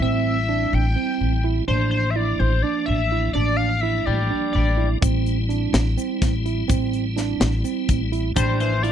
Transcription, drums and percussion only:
5.02 kick loud
5.02 closed hi-hat medium
5.02 shaker soft
5.26 closed hi-hat medium
5.50 closed hi-hat medium
5.74 snare loud
5.74 closed hi-hat medium
5.98 closed hi-hat soft
5.98 shaker soft
6.22 kick loud
6.22 snare soft
6.22 closed hi-hat medium
6.46 closed hi-hat medium
6.69 kick loud
6.69 closed hi-hat medium
6.69 shaker medium
6.93 closed hi-hat medium
7.17 snare soft
7.17 closed hi-hat medium
7.41 snare loud
7.41 closed hi-hat medium
7.65 closed hi-hat medium
7.65 shaker soft
7.88 kick medium
7.88 closed hi-hat medium
8.13 closed hi-hat medium
8.36 kick medium
8.36 closed hi-hat medium
8.36 shaker medium
8.60 closed hi-hat medium
8.84 closed hi-hat medium

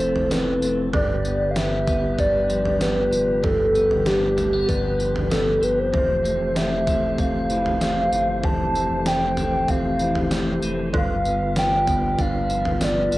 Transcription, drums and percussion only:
0.00 tambourine medium
0.16 floor tom medium
0.31 snare loud
0.31 tambourine loud
0.62 tambourine medium
0.93 kick loud
0.93 floor tom loud
1.25 tambourine medium
1.56 snare loud
1.56 tambourine medium
1.87 kick loud
1.87 floor tom medium
1.87 tambourine medium
2.19 kick medium
2.19 floor tom medium
2.19 tambourine medium
2.50 tambourine medium
2.66 floor tom medium
2.81 snare loud
2.81 tambourine medium
3.13 tambourine medium
3.44 kick loud
3.44 floor tom loud
3.75 tambourine medium
3.91 floor tom medium
4.06 snare loud
4.06 tambourine medium
4.38 floor tom medium
4.38 tambourine medium
4.69 kick medium
4.69 floor tom medium
4.69 tambourine medium
5.00 tambourine medium
5.16 floor tom medium
5.31 snare loud
5.31 tambourine medium
5.63 tambourine medium
5.94 kick loud
5.94 floor tom loud
6.25 tambourine medium
6.56 snare loud
6.56 tambourine medium
6.87 kick loud
6.87 floor tom medium
6.87 tambourine medium
7.18 kick loud
7.18 floor tom medium
7.18 tambourine medium
7.50 tambourine medium
7.66 floor tom medium
7.81 snare loud
7.81 tambourine loud
8.12 tambourine medium
8.43 kick loud
8.43 floor tom loud
8.75 tambourine medium
9.06 snare loud
9.06 tambourine loud
9.37 floor tom medium
9.37 tambourine medium
9.68 kick loud
9.68 floor tom medium
9.68 tambourine medium
9.99 tambourine medium
10.15 floor tom medium
10.31 snare loud
10.31 tambourine loud
10.62 tambourine medium
10.94 kick loud
10.94 floor tom loud
11.25 tambourine medium
11.56 snare loud
11.56 tambourine medium
11.87 kick loud
11.87 floor tom medium
11.87 tambourine medium
12.18 kick medium
12.18 floor tom medium
12.18 tambourine medium
12.50 tambourine medium
12.65 floor tom medium
12.81 snare loud
12.81 tambourine loud
13.12 tambourine medium

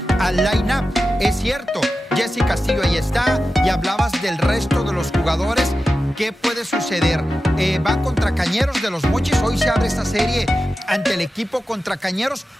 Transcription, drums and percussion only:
0.09 kick loud
0.53 kick medium
0.96 snare loud
0.96 clap loud
1.25 kick loud
1.83 cross-stick medium
1.83 snare loud
1.83 clap medium
2.40 kick loud
2.83 kick loud
3.56 kick loud
3.84 snare medium
3.99 kick medium
4.13 cross-stick medium
4.13 snare loud
4.13 clap medium
4.42 kick medium
4.71 kick loud
5.14 kick loud
5.58 snare loud
5.58 clap loud
5.86 kick medium
6.44 cross-stick medium
6.44 snare loud
6.44 clap medium
7.02 kick loud
7.45 kick loud
8.17 kick loud
8.46 snare medium
8.60 kick medium
8.75 snare loud
8.75 clap medium
9.04 kick medium
9.32 kick loud
9.32 closed hi-hat medium
9.47 closed hi-hat medium
9.62 closed hi-hat medium
9.76 kick medium
9.90 closed hi-hat medium
10.19 snare loud
10.19 clap loud
10.19 closed hi-hat medium
10.48 kick medium
10.48 closed hi-hat medium
10.77 closed hi-hat medium
11.06 cross-stick medium
11.06 snare loud
11.06 clap medium
11.06 closed hi-hat medium

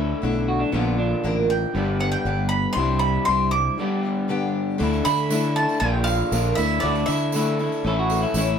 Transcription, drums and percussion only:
4.80 tambourine soft
4.93 tambourine soft
5.05 tambourine medium
5.18 tambourine soft
5.30 tambourine loud
5.44 tambourine soft
5.56 tambourine soft
5.69 tambourine soft
6.07 tambourine medium
6.20 tambourine soft
6.32 tambourine loud
6.45 tambourine soft
6.58 tambourine medium
6.82 tambourine soft
6.95 tambourine soft
7.08 tambourine medium
7.20 tambourine soft
7.32 tambourine medium
7.46 tambourine soft
7.59 tambourine soft
7.72 tambourine soft
8.10 tambourine medium
8.22 tambourine soft
8.34 tambourine medium
8.47 tambourine soft

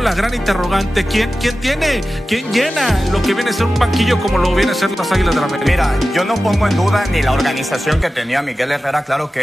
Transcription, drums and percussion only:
0.12 closed hi-hat medium
0.29 closed hi-hat medium
0.46 closed hi-hat medium
0.64 closed hi-hat medium
0.81 closed hi-hat medium
0.98 closed hi-hat medium
1.16 closed hi-hat medium
1.33 closed hi-hat medium
1.50 closed hi-hat medium
1.68 closed hi-hat medium
1.85 closed hi-hat medium
2.03 closed hi-hat medium
2.89 kick loud
2.89 closed hi-hat medium
2.89 crash loud
2.89 shaker medium
3.07 closed hi-hat loud
3.16 shaker medium
3.24 snare loud
3.24 closed hi-hat medium
3.24 shaker medium
3.41 closed hi-hat medium
3.59 closed hi-hat medium
3.59 shaker medium
3.76 kick loud
3.76 closed hi-hat loud
3.76 shaker soft
3.93 snare loud
3.93 closed hi-hat medium
3.93 shaker medium
4.02 shaker soft
4.11 closed hi-hat loud
4.20 shaker medium
4.28 closed hi-hat medium
4.28 shaker soft
4.45 closed hi-hat loud
4.54 shaker medium
4.63 snare loud
4.63 closed hi-hat medium
4.63 shaker medium
4.80 closed hi-hat loud
4.97 closed hi-hat medium
4.97 shaker soft
5.14 kick loud
5.14 closed hi-hat loud
5.14 shaker soft
5.32 snare loud
5.32 closed hi-hat medium
5.32 shaker soft
5.41 shaker soft
5.49 closed hi-hat loud
5.58 shaker medium
5.66 kick loud
5.66 closed hi-hat medium
5.66 shaker soft
5.84 closed hi-hat medium
5.93 shaker medium
6.01 snare loud
6.01 closed hi-hat medium
6.01 shaker soft
6.19 closed hi-hat medium
6.36 closed hi-hat medium
6.36 shaker soft
6.53 kick loud
6.53 closed hi-hat loud
6.53 shaker soft
6.71 snare loud
6.71 closed hi-hat medium
6.71 shaker soft
6.80 shaker soft
6.88 closed hi-hat loud
6.97 shaker medium
7.05 closed hi-hat medium
7.05 shaker soft
7.22 closed hi-hat medium
7.32 shaker medium
7.40 snare loud
7.40 closed hi-hat medium
7.40 shaker soft
7.57 closed hi-hat medium
7.75 closed hi-hat medium
7.75 shaker soft
7.92 kick loud
7.92 closed hi-hat medium
7.92 shaker soft

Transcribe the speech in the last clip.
La gran interrogante. ¿Quién, quién tiene, quién llena lo que viene a ser un banquillo como lo viene a ser las Águilas del América? Mira, yo no pongo en duda ni la organización que tenía Miguel Herrera, claro que